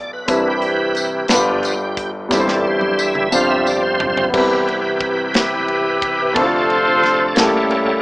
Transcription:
Already playing: B1 B2 B3 E4 F4 G4 A4 D5
0.13 B4
0.26 C2 C3 E3 C4 D4 E4 G4 B4, kick, closed hi-hat, tambourine
0.48 G4
0.62 closed hi-hat
0.95 closed hi-hat, tambourine
1.28 G1 G2 F3 B3 D4 F4 G4, snare, closed hi-hat, tambourine
1.33 B4
1.63 closed hi-hat, tambourine
1.97 kick, closed hi-hat
2.29 G1 G2 E3 G3 C4 E4 G4, kick, snare, tambourine
2.33 A4 B4
2.39 C5
2.48 snare
2.67 C5
2.81 high tom
2.99 E5, tambourine
3.15 mid tom
3.30 G1 G2 F3 C4 D4 F4 G4 C5, tambourine
3.34 F5
3.50 E5
3.67 D5, tambourine
3.83 C5
4.00 floor tom
4.17 floor tom
4.30 C2 C3 B3 C4, kick
4.34 E3 E4 G4 B4, crash
4.68 ride
5.00 kick, ride
5.34 E4 G4 B4, snare, ride
5.68 ride
6.02 kick, ride
6.33 D2 D3 F3 A3 C4 D4 E4 A4 C5, kick, ride
6.38 F4 A4
6.43 F4
6.70 ride
7.03 snare, ride
7.35 A1 A2 G3 A#3 C#4 E4 G4, snare, ride
7.39 C#4 E4 A4
7.71 ride

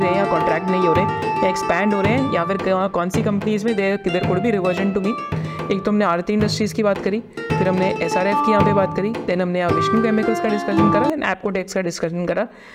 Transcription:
Already playing: G4 A4
0.01 F4, darbuka ka
0.14 G4, darbuka ka
0.24 A4, darbuka ka
0.36 A#4
0.41 darbuka tek, frame drum
0.49 A4
0.55 darbuka ka
0.68 G4, darbuka tek
0.82 A4, darbuka ka
0.95 frame drum, darbuka dum
1.08 A#4, darbuka ka
1.22 A4, darbuka tek, frame drum
1.36 G4
1.50 darbuka ka
1.63 A4
1.77 darbuka ka
1.91 C#5, darbuka ka
2.04 frame drum, darbuka dum
2.18 D5
2.59 darbuka tek, frame drum
3.14 darbuka dum, frame drum
3.27 darbuka ka
3.41 darbuka tek, frame drum
3.68 G5, darbuka ka
3.96 darbuka ka
4.08 F5, darbuka ka
4.23 darbuka dum, frame drum
4.65 E5
4.77 darbuka tek, frame drum
5.04 D5
5.18 C#5
5.32 frame drum, darbuka dum
5.45 D5, darbuka ka
5.59 darbuka tek, frame drum
5.87 darbuka ka
6.13 darbuka ka
6.27 darbuka ka
6.40 darbuka dum, frame drum
6.95 darbuka tek, frame drum
7.37 A#4
7.50 A4, darbuka dum, frame drum
7.58 A4
7.65 A4
7.73 A4, darbuka tek
7.78 frame drum
7.82 A4
7.90 A4, darbuka ka
7.96 A4
8.04 A4, darbuka ka
8.11 A4
8.20 A4
8.32 D4, darbuka ka
8.45 darbuka ka
8.59 darbuka dum, frame drum
8.73 darbuka ka
8.87 darbuka ka
9.00 darbuka ka
9.14 darbuka tek, frame drum
9.28 darbuka ka
9.41 darbuka ka
9.68 G4, darbuka dum, frame drum
9.82 darbuka ka
9.96 darbuka tek, frame drum
10.09 darbuka ka
10.23 F4
10.49 C#4
10.71 E4
10.77 D4, darbuka dum, frame drum
10.92 darbuka ka
11.04 E4, darbuka ka

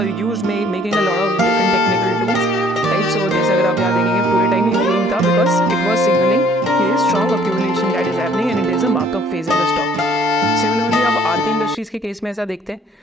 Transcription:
Already playing: A2 A3 D4 F4
0.43 A3 D4 F4
0.91 D#3 G4 D#5
1.38 A#3 D#4 G4 A4 F5
1.86 A#2
2.28 A4 F5
2.33 A#3 D#4 G4 D#5
2.75 G4 D#5
2.83 D#3 G4 D5
3.28 A#3 D#4 G4 C5
3.33 D#4
3.77 A#2 D#4 A#4
4.24 A#3 D#4 G4
4.72 A#3 D#4 F4 G4 D5
5.19 F3 F4 C5
5.46 D4 A#4
5.66 C4 F4 A4 C5
5.71 F4
6.15 C3
6.62 C4 D4 F4 C5
6.66 A#4
7.09 F3
7.15 C4 A4
7.21 A4
7.29 A4
7.37 A4
7.45 A4
7.52 A4
7.58 C4 F4 A4
7.69 A4
7.76 A4
7.84 A4
7.90 A4
7.98 A4
8.04 C3 A4
8.12 A4
8.20 A4
8.26 A4
8.33 A4
8.42 A4
8.49 C4 A4
8.53 F4 A4
8.64 A4
8.73 A4
8.80 A4
8.87 A4
9.00 C4 F4 A4
9.47 D3 A4 D#5
9.94 D4 F4 A4
9.99 F5
10.42 A2
10.89 A3 F4 A4
10.93 D#5
11.36 D3

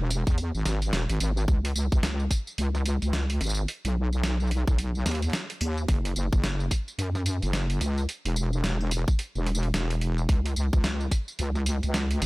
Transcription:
Already playing: E1
0.10 closed hi-hat, tambourine
0.27 E2, kick, closed hi-hat, tambourine
0.38 closed hi-hat, tambourine
0.55 G#1, tambourine
0.65 G#1, snare, closed hi-hat, tambourine
0.82 closed hi-hat, tambourine
0.93 E1, snare, closed hi-hat, tambourine
1.09 G#1, closed hi-hat, tambourine
1.20 G#1, closed hi-hat, tambourine
1.37 tambourine
1.48 C#2, kick, tambourine
1.65 closed hi-hat, tambourine
1.75 C#2, tambourine
1.92 C#2, kick, tambourine
2.03 snare, closed hi-hat, tambourine
2.20 tambourine
2.31 kick, closed hi-hat, tambourine
2.47 tambourine
2.58 C#2, closed hi-hat, tambourine
2.75 snare, tambourine
2.86 closed hi-hat, tambourine
3.02 C#2, closed hi-hat, tambourine
3.13 snare, closed hi-hat, tambourine
3.30 closed hi-hat, tambourine
3.41 G#1, snare, closed hi-hat, tambourine
3.44 tambourine
3.46 tambourine
3.49 tambourine
3.54 tambourine
3.57 tambourine
3.68 closed hi-hat, tambourine
3.85 B1, closed hi-hat, tambourine
4.13 tambourine
4.24 snare, closed hi-hat, tambourine
4.40 tambourine
4.47 closed hi-hat, tambourine
4.57 tambourine
4.67 B1, kick, tambourine
4.78 closed hi-hat, tambourine
4.95 tambourine
5.06 D#2, snare, closed hi-hat, tambourine
5.11 closed hi-hat
5.15 closed hi-hat
5.22 closed hi-hat, tambourine
5.24 closed hi-hat
5.30 snare, closed hi-hat
5.33 closed hi-hat, tambourine
5.50 closed hi-hat, tambourine
5.61 D#2, closed hi-hat, tambourine
5.78 tambourine
5.88 F#1, kick, closed hi-hat, tambourine
6.05 closed hi-hat, tambourine
6.16 F#1, tambourine
6.33 F#1, kick, tambourine
6.44 snare, closed hi-hat, tambourine
6.60 tambourine
6.71 kick, closed hi-hat, tambourine
6.88 tambourine
6.98 F#2, closed hi-hat, tambourine
7.15 snare, tambourine
7.26 closed hi-hat, tambourine
7.42 F#1, closed hi-hat, tambourine
7.53 snare, closed hi-hat, tambourine
7.70 closed hi-hat, tambourine
7.81 C#2, snare, closed hi-hat, tambourine
7.98 tambourine
8.09 closed hi-hat, tambourine
8.25 E1, closed hi-hat, tambourine
8.36 tambourine
8.53 tambourine
8.64 snare, closed hi-hat, tambourine
8.80 tambourine
8.91 closed hi-hat, tambourine
9.08 kick, tambourine
9.19 closed hi-hat, tambourine
9.35 E1, tambourine
9.46 snare, closed hi-hat
9.55 tambourine
9.63 closed hi-hat
9.74 E1, snare, closed hi-hat, tambourine
9.90 closed hi-hat, tambourine
10.01 closed hi-hat
10.18 tambourine
10.29 C#2, kick, closed hi-hat, tambourine
10.46 closed hi-hat, tambourine
10.56 C#2, tambourine
10.73 C#2, kick, tambourine
10.84 snare, closed hi-hat, tambourine
11.00 tambourine
11.11 kick, closed hi-hat, tambourine
11.28 tambourine
11.39 C#2, closed hi-hat, tambourine
11.55 snare, tambourine
11.66 closed hi-hat, tambourine
11.83 C#2, closed hi-hat, tambourine
11.94 snare, closed hi-hat, tambourine
12.11 closed hi-hat, tambourine
12.22 G#1, snare, closed hi-hat, tambourine

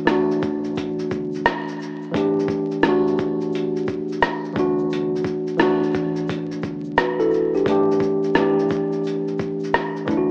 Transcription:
Already playing: E3 A3 D4 F#4
0.05 E3 A3, cross-stick, closed hi-hat, shaker
0.08 D4 F#4, shaker
0.31 shaker
0.41 A1, kick, shaker
0.64 shaker
0.76 kick, closed hi-hat, shaker
0.78 shaker
0.99 shaker
1.10 G1, kick, shaker
1.32 shaker
1.35 shaker
1.45 cross-stick, closed hi-hat, shaker
1.68 shaker
1.80 shaker
1.82 shaker
2.02 shaker
2.11 D1 E3 A3 D4, kick, shaker
2.16 G4, closed hi-hat, shaker
2.39 shaker
2.48 kick, shaker
2.50 shaker
2.71 shaker
2.82 E3, cross-stick, closed hi-hat, shaker
2.84 A3 D4, shaker
2.89 F#4
3.07 shaker
3.18 E1, kick, shaker
3.41 shaker
3.52 closed hi-hat, shaker
3.55 shaker
3.76 shaker
3.86 E1, kick, shaker
3.88 shaker
4.08 shaker
4.12 shaker
4.21 cross-stick, closed hi-hat, shaker
4.44 shaker
4.54 G1 E3 A3 D4, kick, shaker
4.58 F#4, shaker
4.78 shaker
4.90 G1, closed hi-hat, shaker
4.93 shaker
5.16 shaker
5.23 kick, shaker
5.26 shaker
5.47 shaker
5.57 E3 A3, cross-stick, closed hi-hat, shaker
5.61 D4 F#4, shaker
5.83 shaker
5.93 kick, shaker
5.95 A1, shaker
6.16 shaker
6.28 kick, closed hi-hat, shaker
6.30 shaker
6.52 shaker
6.62 G1, kick, shaker
6.64 shaker
6.84 shaker
6.97 F#4 B4, cross-stick, closed hi-hat, shaker
7.20 E4 A4, shaker
7.31 shaker
7.34 shaker
7.54 D4 G4, shaker
7.56 shaker
7.66 D1 E3, kick, closed hi-hat, shaker
7.68 A3 D4 G4, shaker
7.91 shaker
7.99 kick, shaker
8.02 shaker
8.23 shaker
8.34 E3, cross-stick, closed hi-hat, shaker
8.36 A3 D4 G4, shaker
8.59 shaker
8.69 E1, kick, shaker
8.71 shaker
8.92 shaker
9.04 closed hi-hat, shaker
9.07 shaker
9.28 shaker
9.37 E1, kick, shaker
9.40 shaker
9.60 shaker
9.64 shaker
9.73 cross-stick, closed hi-hat, shaker
9.74 shaker
9.96 shaker
10.05 G1 E3 A3 D4, kick, shaker
10.10 E4, shaker
10.17 F#4

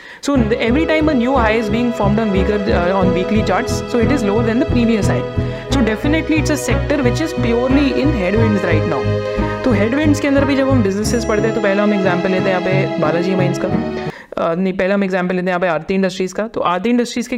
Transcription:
0.35 C#2 C#4 G#4 B4 E5
0.69 C#2 B3
1.02 C#2 G#3
1.36 C#2 C#4
1.69 C#2 B3
2.03 C#2 G#3
2.36 C#2 C#4
2.69 C#2 B3
3.02 E1 E2 B3
3.36 E1 E2 G#3
3.69 E1 E2 E3
4.02 E1 E2 B3
4.36 E1 E2 G#3
4.70 E1 E2 E3
5.03 E1 E2 B3
5.37 E1 E2 G#3
5.70 B1 B2 C#4 B4 D#5
6.03 B1 B2 B3
6.37 B1 B2 F#3 F#4
6.70 B1 B2 C#4
7.03 B1 B2 B3
7.37 B1 B2 F#3
7.70 B1 B2 C#4
8.03 B1 B2 B3
8.37 G#1 G#2 D#4 G#4 C5
8.71 G#1 G#2 C4
9.04 G#1 G#2 G#3
9.37 G#1 G#2 D#4
9.71 G#1 G#2 C4
10.04 G#1 G#2 G#3
10.37 G#1 G#2 D#4
10.71 G#1 G#2 C4
11.04 C#2 C#3 G#3 E4 G#4 E5, triangle
11.37 C#3 E3
12.04 C#3 E3
12.38 C#3 G#3
12.71 C#3 E3
13.05 C#3
13.38 C#3 E3
13.71 D#2 D#3 A3 F#4 D#5
14.05 D#3 F#3

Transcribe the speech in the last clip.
So every time a new high is being formed on weaker uh, on weekly charts so it is lower than the previous high definitely it's a sector which is purely in in right now तो headwinds के अंदर भी जब हम businesses पढ़ते हैं तो पहला हम एग्ज़ाम्पल लेते हैं यहाँ पे बालाजी माइंस का। नहीं, पहला हम एग्ज़ाम्पल लेते हैं यहाँ पे आरती इंडस्ट्रीज़ का। तो आरती इंडस्ट्रीज़ के